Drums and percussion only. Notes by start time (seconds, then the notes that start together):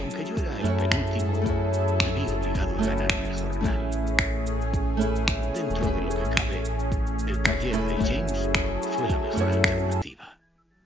0.10 shaker
0.25 shaker
0.37 kick, shaker
0.65 shaker
0.80 shaker
0.91 finger snap, kick, shaker
1.07 shaker
1.19 shaker
1.34 shaker
1.46 kick, shaker
1.74 shaker
1.88 shaker
2.00 finger snap, kick, shaker
2.28 shaker
2.43 shaker
2.55 kick, shaker
2.83 shaker
2.97 shaker
3.10 finger snap, kick, shaker
3.25 shaker
3.37 shaker
3.52 shaker
3.64 kick, shaker
3.92 shaker
4.07 shaker
4.19 finger snap, kick, shaker
4.47 shaker
4.61 shaker
4.74 kick, shaker
5.01 shaker
5.16 shaker
5.28 finger snap, kick, shaker
5.43 shaker
5.56 shaker
5.70 shaker
5.83 kick, shaker
6.11 shaker
6.25 shaker
6.37 finger snap, kick, shaker
6.52 shaker
6.65 shaker
6.79 shaker
6.92 kick, shaker
7.07 shaker
7.19 shaker
7.34 shaker
7.46 finger snap, kick, shaker
7.61 shaker
7.73 shaker
7.88 shaker
8.01 kick, shaker
8.28 shaker
8.43 shaker
8.55 finger snap, kick, shaker
8.83 shaker
8.97 shaker
9.10 kick, shaker
9.38 shaker
9.52 shaker
9.64 finger snap, kick, shaker
9.79 shaker
9.92 shaker